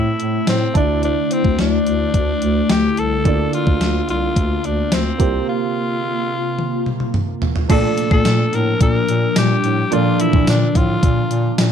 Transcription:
Already playing: A2 C3 A3 C4 E4 C5 E5
0.19 A2, closed hi-hat
0.47 A2 C4 C5, snare, closed hi-hat
0.74 D2 D3 A3 D4 E4 D5, kick, closed hi-hat
1.03 D4 D5, closed hi-hat
1.31 C4 C5, closed hi-hat
1.44 D2, kick
1.58 D2 D4 D5, snare, closed hi-hat
1.86 D2, closed hi-hat
2.14 D2, kick, closed hi-hat
2.42 D2, closed hi-hat
2.70 D2 G4 G5, snare, closed hi-hat
2.97 C2 A4 A5, closed hi-hat
3.24 D2 D3 A#3 D4 F4 D5, kick, closed hi-hat
3.53 F4 F5, closed hi-hat
3.67 D2, kick
3.81 D2, snare, closed hi-hat
4.09 C2 F4 F5, closed hi-hat
4.36 D2, kick, closed hi-hat
4.64 D2 D4 D5, closed hi-hat
4.92 D2 C4 C5, snare, closed hi-hat
5.18 C2 C3 A#3 F4 G4 C5, kick, closed hi-hat
5.48 F4 F5
6.59 high tom
6.86 mid tom
7.00 mid tom
7.14 mid tom
7.42 floor tom
7.56 floor tom
7.68 A#2 F3 A3 D4 F4 A4 D5 A5, kick, closed hi-hat, crash
7.98 closed hi-hat
8.11 A#2 A3 A4, kick
8.25 A#2, snare, closed hi-hat, tambourine
8.53 A2 A#3 A#4, closed hi-hat
8.80 A#2 A#3 A#4, kick, closed hi-hat
9.08 A#2, closed hi-hat
9.36 A#2 G3 G4, snare, closed hi-hat, tambourine
9.64 A2, closed hi-hat
9.91 A#2 F3 A#3 D4 F4 A4 D5, closed hi-hat
10.19 E3 E4, closed hi-hat
10.33 A#2, kick
10.47 A#2 D3 D4, snare, closed hi-hat, tambourine
10.75 A2 F3 F4, kick, closed hi-hat
11.03 A#2, kick, closed hi-hat
11.31 A#2, closed hi-hat
11.58 A#2, snare, closed hi-hat, tambourine

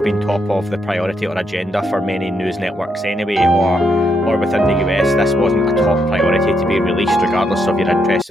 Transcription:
0.00 G#4
0.04 G#2
1.78 C4 D#4 F5
2.87 D#5
3.36 F2 G5
3.77 G#3 F4 F5
4.22 C4 F4
4.59 C#2 D#5
4.99 G#3 F4 C#5
5.39 A#3 F4
5.76 D#2 C5
6.18 G3 F4 C#5
6.66 A#3 F4
7.08 A#3 F4 G#5
7.50 G3 F4
7.86 A#3 G5
7.90 F4

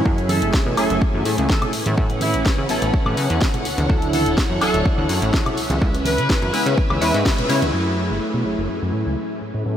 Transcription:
Already playing: E4
0.05 F#2 F#3 A3 C#4 E4 G#4 G#5, kick
0.18 closed hi-hat
0.29 A4, open hi-hat, tambourine, high conga
0.41 F#1, closed hi-hat, tambourine
0.53 kick, snare
0.66 B2, tambourine, high conga
0.77 F#1 F#3 A3 C#4 E4 G#4 A4, open hi-hat, tambourine, high woodblock
0.90 F#1, closed hi-hat
1.01 kick, tambourine
1.14 F#2, high conga
1.25 A2, open hi-hat, tambourine
1.38 C#2, closed hi-hat, tambourine
1.50 A4, kick, snare, tambourine, high conga
1.62 closed hi-hat, low conga, high woodblock
1.73 A2 C#4 B4 F#5, open hi-hat, tambourine
1.86 A2, closed hi-hat, tambourine, high conga
1.97 F#3 B3 C#4 E4 A4, kick, tambourine
2.10 closed hi-hat
2.21 E4, open hi-hat, tambourine, high conga
2.34 A1, closed hi-hat, tambourine
2.45 kick, snare, tambourine
2.57 C#3, tambourine, high conga
2.69 A1 F#3 B3 C#4 E4 A4, open hi-hat, tambourine
2.82 A1, closed hi-hat, tambourine
2.94 kick, tambourine
3.06 A2, high conga, high woodblock
3.17 C#3, open hi-hat, tambourine
3.30 E2, closed hi-hat, tambourine
3.41 kick, snare, open hi-hat, tambourine, high conga
3.54 closed hi-hat, low conga
3.65 D2 E4 C#5, open hi-hat, tambourine
3.78 D2, closed hi-hat, tambourine, high conga
3.89 D2 F#3 C#4 D4 E4 A4, kick, tambourine
4.02 closed hi-hat
4.13 A4, open hi-hat, tambourine, high conga
4.25 D1, closed hi-hat, tambourine
4.37 kick, snare, tambourine
4.50 F#2, tambourine, high conga
4.61 D1 F#3 C#4 D4 E4 A4, open hi-hat, tambourine, high woodblock
4.74 D1, closed hi-hat, tambourine
4.85 kick, tambourine
4.98 D2, high conga
5.09 F#2, open hi-hat, tambourine
5.21 A1, closed hi-hat, tambourine
5.34 kick, snare, tambourine, high conga
5.46 closed hi-hat, low conga, high woodblock
5.57 C#2 C#4 B4 E5, open hi-hat, tambourine
5.70 C#2, closed hi-hat, tambourine, high conga
5.81 G#3 B3 C#4 E4 B4, kick, tambourine
5.94 closed hi-hat, tambourine
6.05 B4, open hi-hat, tambourine, high conga
6.18 C#3, closed hi-hat, tambourine
6.30 kick, snare
6.42 F#2, closed hi-hat, tambourine, high conga
6.53 C#3 G#3 B3 C#4 E4 B4, open hi-hat, tambourine
6.66 C#3, closed hi-hat, tambourine
6.78 kick
6.90 C#2, high conga, high woodblock
7.01 E2 G#3 B3 C#4 E4 B4, open hi-hat, tambourine
7.14 G#2, snare, closed hi-hat, tambourine
7.25 kick, snare, open hi-hat, tambourine, high conga
7.38 closed hi-hat, tambourine, low conga
7.49 C#3 G#3 B3 C#4 E4 C#5, open hi-hat, tambourine
7.62 C#2, closed hi-hat, tambourine, high conga
7.72 F#2 F#3 A3 C#4 E4 G#4 G#5
8.10 F#1
8.34 B2
8.44 F#1 F#3 A3 C#4 E4 G#4
8.58 F#1
8.70 F#2
8.82 F#2
8.94 A2
9.07 C#2
9.41 A2 C#4 B4 F#5
9.54 A2
9.65 A2 F#3 B3 C#4 E4 A4

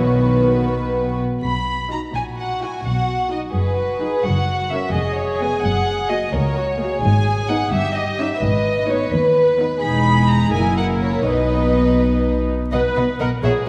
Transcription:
Already playing: F#4 B4
0.00 B1 B2 D#3 B3 B4
1.43 B1 B2 B5
1.91 D#4 F#4 A#5
2.14 A#1 A#2 F#4 G#5
2.38 F#5
2.62 E4 F#4 G#5
2.84 B1 B2 F#5
3.31 D#4 F#4 D#5
3.54 F#1 F#2 G#4 B4
3.77 F#4
4.01 D#4 F#4 G#4
4.25 F#1 F#2 F#4 F#5
4.71 C#4 A#4 E5
4.94 F1 F2 G#4 D#5
5.17 C#5
5.41 B3 G#4 G#5
5.63 F#1 F#2 F#5
6.10 A#3 F#4 D#5
6.33 C#2 A#4 C#5
6.57 F#4
6.80 A#3 F#4 G#4
7.03 G#1 G#2 G#5
7.50 B3 D#4 F#5
7.72 G1 G2 G4 E5
7.96 D#5
8.20 C#4 D#4 E5
8.34 E5
8.42 G#1 G#2 B4 D#5
8.89 B3 D#4 C#5
9.12 D#2 B4
9.59 B3 D#4
9.82 E1 E2 G#3 D#4 G#4 B5
10.29 A#5
10.53 F#1 F#2 A#3 E4 A#4 G#5
10.78 F#5
11.02 C#5
11.26 B1 B2 B3 D#4 B4 D#5
12.72 B1 B2 B4 D#5 F#5
12.96 B1 B2 B4 D#5 F#5
13.20 B1 B2 A#4 B4 D#5 F#5
13.43 A#1 A#2 G#4 C#5 E5 F#5

